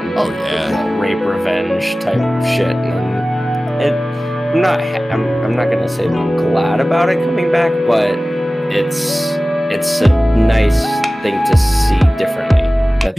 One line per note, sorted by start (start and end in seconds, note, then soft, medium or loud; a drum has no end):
0.00 6.08 E3 medium
0.00 2.14 F#3 medium
0.00 0.64 A3 medium
0.00 6.07 A3 medium
0.00 0.66 C#4 medium
0.00 0.67 E4 medium
0.00 2.14 E4 medium
0.00 0.24 B4 medium
0.00 0.69 G#5 medium
0.23 0.71 C#5 loud
0.69 2.17 A3 soft
0.69 2.18 C#4 soft
0.69 2.19 E4 soft
0.69 1.17 A4 medium
0.73 2.20 G#5 medium
1.20 1.66 B4 medium
1.70 2.15 C#5 medium
2.13 5.07 B2 medium
2.13 5.08 B3 medium
2.18 6.08 D3 medium
2.18 10.01 B3 medium
2.18 5.09 D4 medium
2.18 5.10 E4 medium
2.18 2.98 E5 loud
2.23 5.12 A4 medium
2.96 3.68 F#5 loud
3.67 4.95 D5 loud
4.94 5.56 C#5 loud
5.11 6.10 B2 soft
5.11 6.11 C#4 soft
5.11 6.11 D4 soft
5.11 6.12 E4 soft
5.16 6.13 F#4 soft
5.57 5.65 C5 medium
5.63 6.05 C#5 medium
6.06 9.99 E3 medium
6.06 9.99 B3 medium
6.06 6.14 C#5 medium
6.11 10.01 D3 medium
6.11 10.01 F#3 medium
6.11 13.08 G#3 medium
6.11 10.01 D4 medium
6.11 13.08 E4 medium
6.11 10.02 F#4 medium
6.11 9.10 B4 loud
6.17 10.04 G#4 medium
9.08 10.08 D5 loud
10.00 13.08 B3 medium
10.00 13.08 C#4 medium
10.05 10.79 A1 medium
10.05 13.08 C#3 medium
10.05 13.08 E3 medium
10.05 13.08 A3 medium
10.05 13.08 E4 medium
10.05 10.85 E5 loud
10.05 kick loud
10.10 13.08 G#4 medium
10.84 11.04 G#5 loud
11.04 12.05 G#5 loud
11.04 finger snap loud
11.53 11.98 G#1 medium
11.53 kick loud
12.01 13.01 E5 loud
12.01 kick medium
12.50 13.08 F#1 medium
12.50 kick medium
13.01 13.08 E5 loud
13.01 finger snap loud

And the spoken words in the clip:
and Oh, yeah. the rape revenge type shit and then it I'm not I'm I'm not gonna say that I'm glad about it coming back, but it's it's a nice thing to see differently that